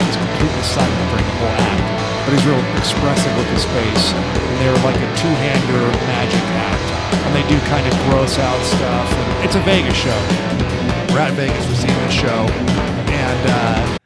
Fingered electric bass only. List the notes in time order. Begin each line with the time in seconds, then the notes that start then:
0.01 A1
0.20 A1
0.40 E1
0.60 E1
0.78 E1
0.98 E1
1.19 E1
1.39 E1
1.57 E1
1.78 A1
1.97 A1
2.17 A1
2.37 A1
2.57 A1
2.77 A1
2.97 F#2
3.16 A1
3.37 D2
3.56 E1
3.75 E1
3.95 E1
4.16 E1
4.35 E1
4.55 E1
4.74 G#1
4.94 A1
5.15 A1
5.34 A1
5.54 A1
5.73 A1
5.93 A1
6.12 F#2
6.32 A1
6.53 F#1
6.73 E1
6.92 E1
7.11 E1
7.32 E1
7.52 E1
7.72 E1
7.91 E1
8.11 E1
8.31 E1
8.52 E1
8.71 E1
8.91 E1
9.11 E1
9.31 D2
9.51 E1
9.71 E1
9.90 E1
10.30 A1
10.49 E1
10.60 E1
10.79 E1
10.89 A#1
11.49 D2
11.58 E1
11.77 E1
11.88 E1
12.08 E1
12.18 A1
12.38 E1
12.48 E1
12.57 E1
12.78 G1
12.88 E1
12.98 muted fingered electric bass stroke
13.08 E1
13.47 A1
13.67 E1
13.77 E1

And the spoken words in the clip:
He's completely silent during the whole act, but he's real expressive with his face. And they're like a two hander magic act, and they do kind of gross out stuff. And it's a Vegas show. We're at Vegas. We're seeing this show, and uh,